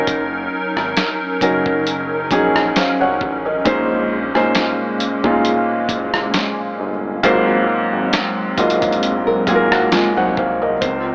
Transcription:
Already playing: felt piano F#3 C#4 D#4 A#4, analog synth pad F#3 C#4 D#4 A#4
0.07 analog synth bass F#1, kick, closed hi-hat
0.76 analog synth bass G#1, cross-stick
0.97 snare, closed hi-hat
1.41 analog synth bass F#1, felt piano F#3 C#4 D#4 A#4, kick, closed hi-hat
1.66 kick
1.87 closed hi-hat
2.31 analog synth bass A#1, felt piano F#3 C#4 D#4 G#4, kick, closed hi-hat
2.56 cross-stick
2.76 felt piano C5 F5, snare, closed hi-hat
3.00 analog synth bass C2, felt piano C#5 F#5
3.21 analog synth bass A1, kick
3.46 felt piano A#4 D#5
3.65 analog synth bass A#1, felt piano A#2 G#3 C#4 D#4 C5, analog synth pad G#3 A#3, kick, closed hi-hat
4.34 analog synth bass G#1, felt piano A#2 G#3 C#4 D#4 C5, cross-stick
4.55 snare, closed hi-hat
5.00 analog synth bass G#1, closed hi-hat
5.24 analog synth bass G#1, felt piano A#2 G#3 C#4 D#4 F4, kick
5.45 closed hi-hat
5.89 analog synth bass F#1, kick, closed hi-hat
6.14 cross-stick
6.34 snare, closed hi-hat
6.79 analog synth bass G1
7.23 analog synth bass G#1, felt piano G#2 F#3 A#3 F4 C5, analog synth pad F#3 G#3 C4, kick, closed hi-hat
7.93 analog synth bass G#1
8.13 snare, closed hi-hat
8.58 analog synth bass A#1, felt piano G#2 F#3 A#3 F4 D#5, kick, closed hi-hat
8.70 closed hi-hat
8.82 kick, closed hi-hat
8.92 closed hi-hat
9.03 closed hi-hat
9.27 nylon-string guitar A#4
9.47 analog synth bass G#1, felt piano G#2 F#3 A#3 F4 G#4, nylon-string guitar C4 G#4, kick, closed hi-hat
9.55 felt piano A#4
9.72 nylon-string guitar A#3 F#4, cross-stick
9.92 nylon-string guitar G#3 F4, felt piano D#5 G#5, snare, closed hi-hat
10.16 analog synth bass C2, nylon-string guitar F#3 D#4, felt piano C5 F#5
10.37 analog synth bass C2, felt piano C5 F5, kick
10.62 felt piano A#4 D#5
10.81 analog synth bass C#2, analog synth pad C3 C4 D#4 F4 A#4, felt piano C4 C5, kick, closed hi-hat

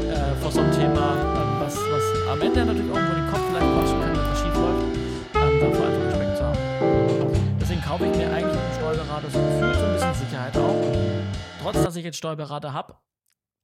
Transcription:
Already playing: upright bass A1, upright piano E3 A3 D4 F#4, tenor saxophone D4
0.02 ride
0.14 upright bass C2, hi-hat pedal, ride
0.41 snare, ride
0.55 upright bass D2, upright piano F3 A#3 D#4 G4, tenor saxophone E4, ride
0.81 upright piano E3 A3 D4 F#5
0.94 upright bass F#2, tenor saxophone F#4, hi-hat pedal, ride
1.21 tenor saxophone G4, muted upright bass stroke, kick, ride
1.34 upright bass A2, ride
1.61 tenor saxophone D4, muted upright bass stroke
1.74 upright bass G2, tenor saxophone A4, ride
2.14 upright bass F#2, hi-hat pedal, ride
2.40 upright piano B3 E4 F#4 G4, muted upright bass stroke, ride
2.54 upright bass E2, ride
2.94 upright bass D2, tenor saxophone E4, ride
3.34 upright bass B1, tenor saxophone F#4, hi-hat pedal, ride
3.60 upright piano D3 G3 C4 E4, tenor saxophone G4, kick, crash
3.74 upright bass F#1
4.01 tenor saxophone E4
4.14 upright bass G1, tenor saxophone D4, ride
4.54 upright bass A1, upright piano B3 E4 F#4 G4, hi-hat pedal, ride
4.80 ride
4.94 upright bass B1, ride
5.20 muted upright bass stroke
5.34 upright bass D2, tenor saxophone A4, ride
5.61 upright piano E3 A3 D4 F#4
5.73 upright bass F#2, tenor saxophone G4, hi-hat pedal, ride
6.00 tenor saxophone F#4
6.14 upright bass G2, tenor saxophone D4, ride
6.28 upright bass F#2
6.40 upright bass D2, kick
6.54 upright bass C3, tenor saxophone C4, ride
6.81 upright piano E3 A3 D4 G4
6.93 upright bass A2
7.07 snare
7.21 mid tom
7.33 upright bass G2, snare, hi-hat pedal
7.60 kick, crash
7.73 upright bass F2
8.00 upright piano F3 A#3 D#4 G4
8.13 upright bass D#2, hi-hat pedal, ride
8.40 tenor saxophone D#4, ride
8.53 upright bass A#1, tenor saxophone C4, ride
8.80 tenor saxophone A#3
8.93 upright bass C2, ride
9.33 upright bass D2, upright piano A3 D4 D#4 F4, hi-hat pedal, ride
9.62 tenor saxophone F4
9.73 upright bass F2, tenor saxophone D4, hi-hat pedal, ride
10.00 tenor saxophone C4, ride
10.14 upright bass A#2, ride
10.54 upright bass A2, upright piano D#3 A3 D4 F4, hi-hat pedal, ride
10.67 snare
10.81 snare
10.93 upright bass G2, ride
11.33 upright bass F2, ride
11.73 upright bass D2, upright piano E3 A3 D4 F#4, tenor saxophone D#4, hi-hat pedal, ride

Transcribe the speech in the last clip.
äh, vor so einem Thema, ähm, was, was am Ende natürlich irgendwo den Kopf vielleicht kosten kann, wenn was schief läuft, ähm, davor einfach Respekt zu haben. Mhm. So. Deswegen kaufe ich mir eigentlich mit einem Steuerberater so gefühlt so ein bisschen Sicherheit auch. Mhm. Trotz, dass ich jetzt Steuerberater habe,